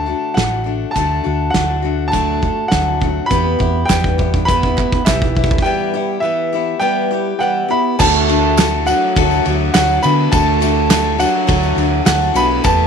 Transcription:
Already playing: D2 D3 A5
0.06 A3 D4 F#4
0.34 A1 F#3 A3 D4 F#4 F#5, kick, snare, closed hi-hat
0.64 A3 D4 F#4
0.91 D3 A5
0.95 D2 F#3 A3 D4 F#4, kick, closed hi-hat
1.24 D2 A3 D4 F#4
1.50 D2 F#3 F#5, snare, closed hi-hat
1.55 A3 D4 F#4, kick
1.82 A3 D4 F#4
2.08 D3 A3 A5
2.12 F#3 A3 D4 F#4, kick, closed hi-hat
2.42 A3 D4 F#4, kick
2.68 D2 F#3 F#5, kick, snare, closed hi-hat
2.72 A3 D4 F#4
3.00 A3 D4 F#4, kick
3.26 E3 B3 B5
3.30 E2 B3 E4 G4, kick, closed hi-hat
3.59 E2 B3 E4 G4, kick
3.85 E2 E3 G3 B3 G5
3.90 E4 G4, kick, snare, clap, closed hi-hat, tambourine
4.04 kick
4.18 B3 E4 G4, kick
4.34 kick
4.45 E3 B3 E4 B5, kick, closed hi-hat
4.49 G4
4.63 kick
4.76 B3 E4 G4, kick, clap
4.92 kick
5.05 B1 E3 B3 E4 G4 E5, kick, snare, clap, closed hi-hat, tambourine
5.22 kick
5.35 B3 E4 G4, kick
5.44 kick
5.51 kick
5.58 G3 G5, kick
5.64 E3 B3 E4 G4
5.94 B3 E4 G4
6.20 E3 B3 E5
6.25 E4 G4
6.53 B3 E4 G4
6.79 E3 G3 B3 E4 G4 G5
7.11 B3 E4 G4
7.37 E3 G3 B3 F#5 G5
7.42 E4 G4
7.68 B3 E4 G4 B5
7.99 D2 D3 F#3 A3 D4 F#4 A5, kick, crash, tambourine
8.28 A3 D4 F#4, ride
8.57 F#3 A3 D4 F#4, snare, clap, ride, tambourine
8.86 F#3 A3 D4 F#4 F#5, ride, tambourine
9.16 D2 D3 F#3 A3 D4 F#4, kick, ride
9.31 tambourine
9.45 D2 A3 D4 F#4, ride
9.74 D2 F#3 A3 D4 F#4 F#5, snare, clap, ride, tambourine
9.89 tambourine
10.02 D3 A3 B3 D4 F#4 B5, ride, tambourine
10.31 D2 D3 F#3 A3 D4 F#4 A5, kick, ride, tambourine
10.60 A3 D4 F#4, ride, tambourine
10.89 F#3 A3 D4 F#4, snare, clap, ride, tambourine
11.18 F#3 A3 D4 F#4 F#5, ride, tambourine
11.47 D2 D3 F#3 A3 D4 F#4, kick, ride
11.63 tambourine
11.76 D2 A3 D4 F#4, ride
12.05 D2 F#3 A3 D4 F#4 F#5, snare, clap, ride, tambourine
12.21 tambourine
12.34 B1 A3 B3 D4 F#4 B5, ride, tambourine
12.64 E2 E3 A3 B3 E4 G4 A5, kick, ride, tambourine

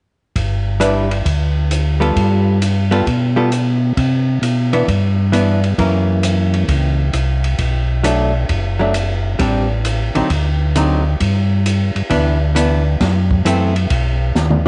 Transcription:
0.36 G1, kick, ride
0.80 G3 D4 E4 B4, hi-hat pedal, ride
1.11 ride
1.25 D2, kick, ride
1.71 hi-hat pedal, ride
2.00 G3 B3 F4 A4, ride
2.16 G2, kick, ride
2.62 hi-hat pedal, ride
2.91 G3 B3 F4 A4, ride
3.07 B2, kick, ride
3.36 G3 B3 F4 A4
3.52 hi-hat pedal, ride
3.97 C3, kick, ride
4.42 B2, hi-hat pedal, ride
4.73 E3 B3 D4, ride
4.88 G2, kick, ride
5.32 E3 B3 D4, hi-hat pedal, ride
5.64 ride
5.78 F#2 E3 A#3 C#4, kick, ride
6.23 hi-hat pedal, ride
6.54 ride
6.68 C#2, kick, ride
7.13 C2, hi-hat pedal, ride
7.44 ride
7.59 B1, kick, ride
8.04 F#3 A3 D4, hi-hat pedal, ride
8.49 F#1, kick, ride
8.79 F#3 A3 D4
8.94 hi-hat pedal, ride
9.39 A1 G3 C4 D4, kick, ride
9.85 hi-hat pedal, ride
10.15 A1 D3 F#3 C4 D#4, ride
10.30 D2, kick, ride
10.76 D3 F#3 C4 D#4, hi-hat pedal, ride
11.20 G2, kick, ride
11.66 hi-hat pedal, ride
11.95 G2, ride
12.10 D2 E3 B3 D4, kick, ride
12.55 E3 B3 D4, hi-hat pedal, ride
13.00 F#2, kick, snare, ride
13.31 kick
13.45 F#2 E3 A3 C4, hi-hat pedal, ride
13.76 ride
13.90 B1, kick, ride
14.35 D#2, snare, hi-hat pedal
14.50 mid tom

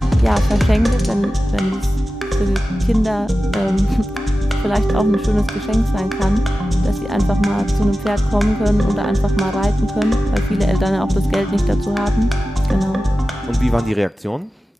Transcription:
Already playing: D4 G4 G5 A5
0.02 cowbell, high conga, maracas
0.12 kick, snare, tambourine, maracas
0.19 snare, tambourine
0.26 finger snap, snare, tambourine, high conga, maracas
0.31 snare, tambourine
0.36 G1, cross-stick, snare, closed hi-hat, ride, tambourine, maracas
0.44 snare, tambourine
0.51 G1, snare, closed hi-hat, tambourine, high conga, maracas
0.56 snare, tambourine
0.61 finger snap, kick, snare, tambourine, cowbell, maracas
0.75 closed hi-hat, high conga
0.85 G1, cross-stick, snare, closed hi-hat, tambourine, maracas
0.92 closed hi-hat
0.99 closed hi-hat, high conga, low conga, maracas
1.05 closed hi-hat
1.10 D4 G5, cowbell, maracas
1.24 G4, cross-stick, high conga
1.34 G1, maracas
1.48 high conga, maracas
1.58 finger snap, maracas
1.71 G5, cowbell, high conga, maracas
1.83 G1, maracas
1.97 high conga, maracas
2.02 D6
2.07 maracas
2.21 G4, finger snap, high conga
2.32 G1 G4, cross-stick, cowbell, maracas
2.46 G1, high conga, maracas
2.56 finger snap, maracas
2.70 high conga, low conga
2.80 G1, low conga, maracas
2.94 cowbell, high conga, maracas
3.04 maracas
3.19 high conga
3.29 G1 A#4, low conga, maracas
3.43 A#4, high conga, maracas
3.53 finger snap, cowbell, maracas
3.68 high conga, low conga, maracas
3.78 G1, maracas
3.92 high conga, maracas
4.03 maracas
4.16 finger snap, cowbell, high conga
4.27 G1, maracas
4.41 G1, high conga, maracas
4.51 finger snap, maracas
4.65 high conga
4.75 G1 G4, cowbell, maracas
4.89 cross-stick, high conga, low conga, maracas
4.99 maracas
5.14 cross-stick, high conga
5.24 G1, maracas
5.38 cowbell, high conga, maracas
5.49 finger snap, maracas
5.62 high conga, maracas
5.73 G1, maracas
5.86 high conga, maracas
5.97 cowbell, maracas
6.11 finger snap, high conga
6.21 G1, cross-stick, maracas
6.36 G1, high conga, maracas
6.46 finger snap, maracas
6.60 cowbell, high conga, low conga
6.71 G1, low conga, maracas
6.84 high conga, maracas
6.95 maracas
7.09 high conga, maracas
7.19 G1, cowbell, low conga, maracas
7.34 high conga, maracas
7.44 finger snap, maracas
7.58 high conga, low conga, maracas
7.68 G1, maracas
7.82 cowbell, high conga, maracas
7.93 maracas
8.07 finger snap, high conga
8.17 G1, maracas
8.31 G1, high conga, maracas
8.41 finger snap, cowbell, maracas
8.49 A5
8.55 high conga
8.66 G1, maracas
8.80 cross-stick, high conga, low conga, maracas
8.90 cowbell, maracas
9.04 cross-stick, high conga
9.14 G1, maracas
9.28 high conga, maracas
9.39 finger snap, maracas
9.53 cowbell, high conga, maracas
9.63 G1, maracas
9.77 high conga, maracas
9.88 maracas
10.02 G4, finger snap, high conga
10.12 G1 G4, cross-stick, cowbell, maracas
10.26 G1, high conga, maracas
10.37 finger snap, maracas
10.51 high conga, low conga
10.61 G1, low conga, maracas
10.75 cowbell, high conga, maracas
10.86 maracas
10.99 high conga
11.05 E6
11.10 G1, low conga, maracas
11.23 high conga, maracas
11.34 finger snap, cowbell, maracas
11.48 high conga, low conga, maracas
11.58 G1 F4, maracas
11.72 high conga, maracas
11.83 maracas
11.97 finger snap, cowbell, high conga
12.06 G1, maracas
12.21 G1, high conga, maracas
12.32 finger snap, maracas
12.46 high conga
12.56 G1, cowbell, maracas
12.70 cross-stick, high conga, low conga, maracas
12.81 maracas
12.95 cross-stick, high conga
13.05 G1, maracas
13.19 cowbell, high conga, maracas
13.29 finger snap, maracas
13.43 high conga, maracas
13.54 G1, maracas
13.67 high conga, maracas
13.78 cowbell, maracas

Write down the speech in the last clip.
ja verschenke, wenn, wenn das für Kinder ähm, vielleicht auch ein schönes Geschenk sein kann, dass die einfach mal zu einem Pferd kommen können und da einfach mal reiten können, weil viele Eltern ja auch das Geld nicht dazu haben. Genau. Und wie waren die Reaktionen?